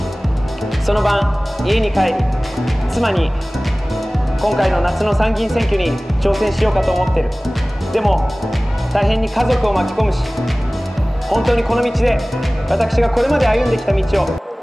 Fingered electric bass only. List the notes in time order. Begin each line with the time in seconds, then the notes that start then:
0.24 A2
0.37 A1
0.61 A2
0.86 G1
0.97 B1
1.22 B1
1.59 B1
1.95 G2
2.19 B2
2.32 B1
2.57 B2
2.81 A1
2.93 F#2
3.17 C2
3.54 C2
3.90 A2
4.15 C3
4.28 C2
4.52 C3
4.76 G1
4.88 E2
5.12 E2
5.50 E2
5.85 B2
6.10 E1
6.22 E2
6.47 E1
6.71 B1
6.83 E1
6.96 B1
7.07 A1
7.45 A1
7.81 F#2
8.05 A2
8.18 A1
8.42 A2
8.67 G1
8.78 B1
9.02 B1
9.40 B1
9.76 G2
10.00 B2
10.13 B1
10.37 B2
10.62 A1
10.73 F#2
10.98 C2
11.35 C2
11.71 A2
11.95 C3
12.08 C2
12.32 C3
12.57 G1
12.68 E2
12.92 E2
13.30 E2
13.66 B2
13.90 E1
14.03 E2
14.15 D2
14.27 E2